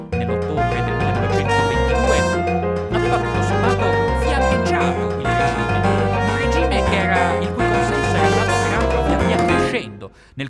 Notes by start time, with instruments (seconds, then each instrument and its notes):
0.12 fingered electric bass F2, cowbell, high conga, low agogo, claves
0.28 grand piano G#3 G#4 C5, high conga
0.42 cowbell, high conga, low timbale, low agogo
0.57 fingered electric bass A#1, grand piano F3 F4 F5, horn section G#3 F4, high conga, low agogo
0.71 cowbell, high conga, low conga, low agogo, claves
0.86 grand piano G#3 G#4 A#4, horn section G#3 F4, high conga
1.00 fingered electric bass G1, cowbell, high conga, low timbale, low agogo, claves
1.15 grand piano G3 G4 G5, horn section C4 G#4, cowbell, high conga, low agogo
1.29 grand piano G3 G4 G5, horn section A#3 G4, cowbell, high conga
1.44 grand piano A#3 A#4 C#5, horn section C#4 A#4, high conga, low agogo, claves
1.59 cowbell, high conga, low timbale, low agogo
1.74 fingered electric bass C2, grand piano A#3 A#4 C5, cowbell
1.88 horn section E4 C5, cowbell, high conga, low agogo, claves
2.03 grand piano G3 G4 G5, horn section E4 C5, high conga, low agogo
2.17 fingered electric bass F2, grand piano A#3 A#4 C5, cowbell, low timbale
2.32 grand piano F3 F4 F5, cowbell, high conga
2.47 cowbell, high conga, low agogo, claves
2.62 grand piano G#3 G#4 C5, high conga
2.76 cowbell, high conga, low timbale, low agogo
2.90 fingered electric bass A#1, grand piano F3 F4 F5, horn section G#3 F4, high conga, low agogo
3.05 cowbell, high conga, low conga, low agogo, claves
3.20 grand piano G#3 G#4 A#4, horn section G#3 F4, high conga
3.34 fingered electric bass G1, cowbell, high conga, low timbale, low agogo, claves
3.49 grand piano G3 G4 G5, horn section C4 G#4, cowbell, high conga, low agogo
3.64 grand piano G3 G4 G5, horn section A#3 G4, cowbell, high conga
3.78 grand piano A#3 A#4 C#5, horn section C#4 A#4, high conga, low agogo, claves
3.92 cowbell, high conga, low timbale, low agogo
4.07 fingered electric bass C2, grand piano A#3 A#4 C5, cowbell
4.22 horn section E4 C5, cowbell, high conga, low agogo, claves
4.37 grand piano G3 G4 G5, horn section E4 C5, high conga, low agogo
4.51 fingered electric bass F2, grand piano A#3 A#4 C5, cowbell, high conga, low timbale
4.65 grand piano F3 F4 F5, cowbell, high conga
4.80 baritone saxophone C3, cowbell, high conga, low agogo, claves
4.95 grand piano G#3 G#4 C5, high conga
5.10 cowbell, high conga, low timbale, low agogo
5.24 fingered electric bass A#1, baritone saxophone D#3, grand piano F3 F4 F5, horn section G#3 F4, high conga, low agogo
5.39 baritone saxophone C#3, cowbell, high conga, low conga, low agogo, claves
5.54 grand piano G#3 G#4 A#4, horn section G#3 F4, high conga, low conga
5.69 fingered electric bass G1, cowbell, high conga, low timbale, low agogo, claves
5.83 baritone saxophone D#3, grand piano G3 G4 G5, horn section C4 G#4, cowbell, high conga, low agogo
5.98 grand piano G3 G4 G5, horn section A#3 G4, cowbell, high conga
6.13 grand piano A#3 A#4 C#5, horn section C#4 A#4, high conga, low agogo, claves
6.27 baritone saxophone C#3, cowbell, high conga, low timbale, low agogo
6.43 fingered electric bass C2, grand piano A#3 A#4 C5, cowbell
6.56 horn section E4 C5, cowbell, low agogo, claves
6.70 grand piano G3 G4 G5, horn section E4 C5, high conga, low agogo
6.85 fingered electric bass F2, baritone saxophone C3, grand piano A#3 A#4 C5, cowbell, low timbale
7.00 grand piano F3 F4 F5, cowbell, high conga
7.15 baritone saxophone C3, cowbell, high conga, low agogo, claves
7.30 grand piano G#3 G#4 C5, high conga
7.44 cowbell, high conga, low timbale, low agogo
7.59 fingered electric bass A#1, baritone saxophone D#3, grand piano F3 F4 F5, horn section G#3 F4, high conga, low agogo
7.73 baritone saxophone C#3, cowbell, high conga, low conga, low agogo, claves
7.88 grand piano G#3 G#4 A#4, horn section G#3 F4, high conga, low conga
8.03 fingered electric bass G1, cowbell, high conga, low timbale, low agogo, claves
8.17 baritone saxophone D#3, grand piano G3 G4 G5, horn section A#3 G4, cowbell, high conga, low agogo
8.31 grand piano G3 G4 G5, cowbell, high bongo, high conga
8.46 horn section G#3 F4, grand piano A#3 A#4 C#5, high conga, low agogo, claves
8.61 baritone saxophone C#3, cowbell, high conga, low timbale, low agogo
8.71 low bongo
8.76 fingered electric bass C2, horn section G3 E4, grand piano A#3 A#4 C5, cowbell
8.81 low bongo
8.90 cowbell, low bongo, high conga, low agogo, claves
9.06 grand piano G3 G4 G5, low bongo, high conga, high timbale, low agogo
9.19 fingered electric bass F2, baritone saxophone C3, grand piano A#3 A#4 C5, cowbell, low bongo
9.34 grand piano F3 F4 F5, cowbell, low conga, low timbale
9.39 low bongo
9.48 fingered electric bass F1, baritone saxophone F3, grand piano F3 C4 D#4 F4 G#4 C5, horn section G#4, low bongo, low conga, low timbale, claves